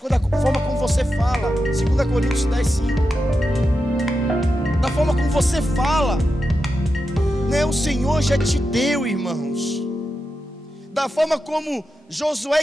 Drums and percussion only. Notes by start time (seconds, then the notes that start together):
0.10 kick
0.46 closed hi-hat, claves
0.55 finger snap
0.90 kick, closed hi-hat
1.12 claves
1.20 kick
1.34 finger snap, closed hi-hat, claves
1.57 closed hi-hat
1.65 claves
1.79 closed hi-hat
1.87 kick
2.23 closed hi-hat, claves
2.31 finger snap
2.66 kick, closed hi-hat
2.89 claves
2.97 kick
3.11 finger snap, closed hi-hat
3.33 kick, closed hi-hat
3.42 claves
3.55 closed hi-hat
3.63 kick
3.99 closed hi-hat, claves
4.08 finger snap
4.43 kick, closed hi-hat
4.65 claves
4.74 kick
4.87 finger snap, closed hi-hat, claves
5.10 closed hi-hat
5.18 claves
5.31 closed hi-hat
5.40 kick
5.76 closed hi-hat, claves
5.85 finger snap
5.98 closed hi-hat
6.19 kick, closed hi-hat
6.42 claves
6.50 kick
6.64 finger snap, closed hi-hat, claves
6.86 kick, closed hi-hat
6.95 claves
7.08 closed hi-hat
7.16 kick, crash
8.27 snare
8.40 snare
8.49 kick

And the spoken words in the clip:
coisas, da forma como você fala. 2 Coríntios 10, 5. Da forma como você fala. Né, o Senhor já te deu, irmãos. Da forma como Josué